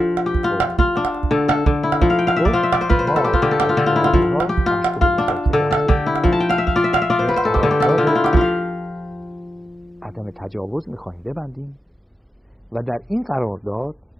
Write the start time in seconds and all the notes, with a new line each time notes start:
Already playing: F3 D4 F4 G4 A4
0.17 calabash click
0.26 G4
0.34 calabash thump
0.43 F4, calabash click
0.60 calabash click
0.70 calabash click
0.78 F4 F5, calabash thump
0.96 D4, calabash click
1.05 calabash click
1.14 calabash click
1.23 calabash thump
1.31 D3 A4, calabash click
1.48 A4, calabash click
1.66 D3, calabash thump
1.83 E4
1.92 calabash click
2.01 F3, calabash thump
2.10 F5, calabash click
2.19 G5
2.27 F5, calabash click
2.36 E5
2.45 D5, calabash thump
2.53 F4 C5, calabash click
2.63 E5
2.72 D5, calabash click
2.81 C5, calabash click
2.89 F4 B4, calabash thump
2.99 C5
3.07 B4, calabash click
3.16 A4, calabash click
3.24 G4, calabash click
3.33 F4, calabash thump
3.42 D3 G4, calabash click
3.51 A4
3.60 G4, calabash click
3.69 F4
3.77 D3 A4
3.86 F4
3.96 E4
4.04 F4, calabash click
4.14 F3, calabash thump
4.22 calabash click
4.40 calabash click
4.49 G4
4.58 calabash thump
4.66 F4, calabash click
4.84 calabash click
4.94 calabash click
5.01 F4 F5, calabash thump
5.18 D4, calabash click
5.28 calabash click
5.37 calabash click
5.46 calabash thump
5.53 D3 A4, calabash click
5.71 A4, calabash click
5.88 D3 G4, calabash thump
6.06 E4
6.16 calabash click
6.24 F3, calabash thump
6.33 A5
6.40 G5
6.49 F5, calabash click
6.58 E5
6.67 F5, calabash thump
6.76 F4 D5
6.84 E5
6.93 F5, calabash click
7.02 E5
7.10 F4 D5
7.19 C5
7.28 B4, calabash click
7.36 C5, calabash click
7.45 A4
7.54 G4, calabash thump, calabash click
7.63 D3 A4
7.71 G4
7.80 A4, calabash click
7.89 G4, calabash click
7.98 D3 F4
8.07 E4, calabash click
8.15 F4
8.24 G4, calabash click
8.33 F3 F4, calabash thump
8.41 F5